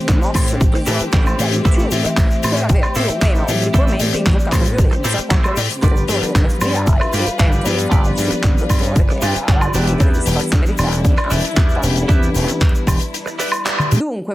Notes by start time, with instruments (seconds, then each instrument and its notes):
Already playing: tine electric piano E3 A3 C4 G4, string section A3 C4 G4, soft synth lead C5
0.08 slap bass A1, muted clean electric guitar stroke, kick, clap, closed hi-hat, shaker
0.22 shaker
0.23 shaker
0.34 slap bass A2, tine electric piano E3 A3 C4 G4, kick, open hi-hat, high woodblock, shaker
0.47 closed hi-hat, shaker
0.49 shaker
0.61 slap bass A1, kick, closed hi-hat, shaker
0.74 muted clean electric guitar stroke, shaker
0.86 slap bass A2, clean electric guitar E4 G4 A4 B4 A5, open hi-hat, shaker
0.99 muted slap bass stroke, closed hi-hat, shaker
1.12 slap bass A1, clean electric guitar E4 G4 A4, kick, clap, closed hi-hat, shaker
1.14 clean electric guitar C5 G5, shaker
1.26 high woodblock, shaker
1.28 shaker
1.39 slap bass A2, tine electric piano E3 A3 C4 G4, open hi-hat, shaker
1.52 closed hi-hat, shaker
1.54 shaker
1.65 slap bass A1, tine electric piano E3 A3 C4 G4, clean electric guitar E4 G4 A4 B4, kick, closed hi-hat, shaker
1.78 shaker
1.91 slap bass A2, soft synth lead E5, open hi-hat, shaker
2.04 muted clean electric guitar stroke, muted slap bass stroke, closed hi-hat, shaker
2.17 slap bass A1, muted clean electric guitar stroke, kick, clap, closed hi-hat, shaker
2.30 shaker
2.43 slap bass A2, tine electric piano E3 A3 C4 G4, open hi-hat, high woodblock, shaker
2.56 closed hi-hat, shaker
2.69 slap bass A1, soft synth lead G5, kick, closed hi-hat, shaker
2.83 muted clean electric guitar stroke, high woodblock, shaker
2.95 slap bass A2, clean electric guitar E4 G4 A4 C5, soft synth lead E5, open hi-hat, shaker
3.08 muted slap bass stroke, closed hi-hat, shaker
3.21 slap bass A1, clean electric guitar E4 G4 A4 C5, kick, clap, closed hi-hat, shaker
3.35 shaker
3.48 slap bass A2, tine electric piano E3 A3 C4 G4, open hi-hat, shaker
3.62 closed hi-hat, shaker
3.74 slap bass A1, tine electric piano E3, clean electric guitar E4 G4 A4 C5, soft synth lead E5, kick, closed hi-hat, shaker
3.87 shaker
4.00 slap bass A2, soft synth lead D5, open hi-hat, shaker
4.13 muted clean electric guitar stroke, muted slap bass stroke, closed hi-hat, shaker
4.26 slap bass A1, muted clean electric guitar stroke, kick, clap, closed hi-hat, shaker
4.40 shaker
4.52 slap bass A2, tine electric piano E3 A3 C4 G4, soft synth lead C5, kick, clap, open hi-hat, high woodblock, shaker
4.65 closed hi-hat, shaker
4.78 slap bass A1, soft synth lead C5, kick, closed hi-hat, shaker
4.91 muted clean electric guitar stroke, shaker
5.04 slap bass A2, clean electric guitar E4 G4 A4 C5, open hi-hat, shaker
5.18 muted slap bass stroke, closed hi-hat, shaker
5.30 slap bass A1, clean electric guitar E4 G4 A4 C5, kick, clap, closed hi-hat, shaker
5.44 high woodblock, shaker
5.56 slap bass A2, open hi-hat, shaker
5.70 closed hi-hat, shaker
5.82 slap bass G1, tine electric piano F3 B3 D4 G4, string section G3 F4 B4, clean electric guitar F4 G4 B4 D5, soft synth lead B4, kick, closed hi-hat, shaker
5.96 shaker
6.08 slap bass G2, open hi-hat, shaker
6.22 muted clean electric guitar stroke, muted slap bass stroke, closed hi-hat, shaker
6.35 slap bass G1, kick, clap, closed hi-hat, shaker
6.49 shaker
6.61 slap bass G2, tine electric piano F3 B3 D4 G4, soft synth lead D5, open hi-hat, high woodblock, shaker
6.74 closed hi-hat, shaker
6.87 slap bass G1, soft synth lead E5, kick, closed hi-hat, shaker
7.00 muted clean electric guitar stroke, high woodblock, shaker
7.13 slap bass G2, clean electric guitar F4 G4 B4 D5, soft synth lead F5, open hi-hat, shaker
7.26 muted slap bass stroke, closed hi-hat, shaker
7.39 slap bass G1, clean electric guitar F4 G4 B4 D5, kick, clap, closed hi-hat, shaker
7.52 shaker
7.65 slap bass G2, tine electric piano F3 B3 D4 G4, soft synth lead D5, open hi-hat, shaker
7.78 closed hi-hat, shaker
7.91 slap bass G1, tine electric piano F3 D4 G4, clean electric guitar F4 G4 B4 D5, kick, closed hi-hat, shaker
8.04 shaker
8.17 slap bass G2, soft synth lead D5, open hi-hat, shaker
8.31 muted clean electric guitar stroke, muted slap bass stroke, closed hi-hat, shaker
8.43 slap bass G1, muted clean electric guitar stroke, kick, clap, closed hi-hat, shaker
8.45 shaker
8.58 shaker
8.69 slap bass G2, tine electric piano F3 B3 D4 G4, kick, open hi-hat, high woodblock, shaker
8.83 closed hi-hat, shaker
8.96 slap bass G1, kick, closed hi-hat, shaker
9.09 muted clean electric guitar stroke, shaker
9.21 slap bass G2, clean electric guitar F4 G4 B4 D5 G5, open hi-hat, shaker
9.35 muted slap bass stroke, closed hi-hat, shaker
9.48 slap bass G1, clean electric guitar F4 G4 B4 D5, kick, clap, closed hi-hat, shaker
9.61 high woodblock, shaker
9.74 slap bass E1, tine electric piano E3 B3 D4 G4, string section D4 E4, clean electric guitar E4 G4 B4 D5, open hi-hat, shaker
9.87 closed hi-hat, shaker
10.00 slap bass E2, tine electric piano E3 B3 D4 G4, soft synth lead B4, kick, closed hi-hat, shaker
10.14 shaker
10.26 slap bass E1, open hi-hat, shaker
10.39 muted clean electric guitar stroke, muted slap bass stroke, closed hi-hat, shaker
10.52 slap bass E2, muted clean electric guitar stroke, kick, clap, closed hi-hat, shaker
10.66 shaker
10.78 slap bass E1, tine electric piano E3 B3 D4 G4, soft synth lead D5, open hi-hat, high woodblock, shaker
10.91 soft synth lead D5, closed hi-hat, shaker
11.05 slap bass E2, kick, closed hi-hat, shaker
11.18 muted clean electric guitar stroke, high woodblock, shaker
11.30 slap bass E1, clean electric guitar E4 G4 B4 D5, soft synth lead E5, open hi-hat, shaker
11.32 shaker
11.43 muted slap bass stroke, closed hi-hat, shaker
11.56 slap bass E2, clean electric guitar E4 G4 B4 D5, kick, clap, closed hi-hat, shaker
11.69 shaker
11.71 shaker
11.83 slap bass E1, tine electric piano E3 B3 D4 G4, soft synth lead B4, open hi-hat, shaker
11.96 closed hi-hat, shaker
12.08 slap bass E2, tine electric piano E3 D4 G4, clean electric guitar E4 G4 B4 E5, kick, closed hi-hat, shaker
12.23 shaker
12.34 slap bass E1, open hi-hat, shaker
12.48 muted clean electric guitar stroke, muted slap bass stroke, closed hi-hat, shaker
12.61 slap bass E2, muted clean electric guitar stroke, kick, clap, closed hi-hat, shaker
12.75 shaker
12.87 slap bass E1, tine electric piano E3 B3 D4 G4, kick, open hi-hat, high woodblock, shaker
13.00 closed hi-hat, shaker
13.14 closed hi-hat, shaker
13.26 muted clean electric guitar stroke, shaker
13.39 clean electric guitar E4 G4 B4 D5, open hi-hat, shaker
13.52 closed hi-hat, high woodblock, shaker
13.65 clean electric guitar E4 G4 B4 D5, clap, closed hi-hat, shaker
13.79 high tom, high woodblock, shaker
13.91 tine electric piano E3 B3 D4 G4, open hi-hat, mid tom, shaker